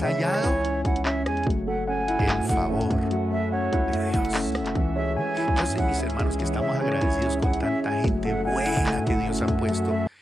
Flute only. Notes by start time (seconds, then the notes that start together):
0.03 E5
0.24 C#5
0.85 F#5
1.06 E5
1.26 G#5
1.67 F#5
1.88 G#5
2.50 F#5
3.32 E5
3.52 C#5
4.14 F#5
4.96 E5
5.17 G#5
5.78 F#5
6.60 E5
6.81 C#5
7.43 F#5
7.63 E5
7.84 G#5
8.25 F#5
8.45 G#5
9.07 F#5
9.89 E5